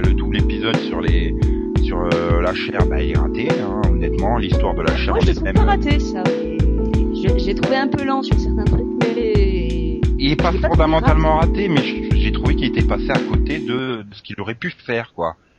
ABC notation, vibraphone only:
X:1
M:4/4
L:1/16
Q:"Swing 16ths" 1/4=87
K:Bm
V:1 name="Vibraphone"
[A,B,DEG]2 [A,B,DEA]4- [A,B,DEA] z [A,B,DEF]6 z2 | [A,B,CEF]2 [A,B,CEF]4- [A,B,CEF] z8 z | [A,B,DEG]2 [A,B,DEA]4- [A,B,DEA] z [A,B,DEF]6 z2 | [A,B,CEF]2 [A,B,CEF]4- [A,B,CEF] z8 z |
[A,B,DEG]2 [A,B,DEA]4- [A,B,DEA] z [A,B,DEF]6 z2 |]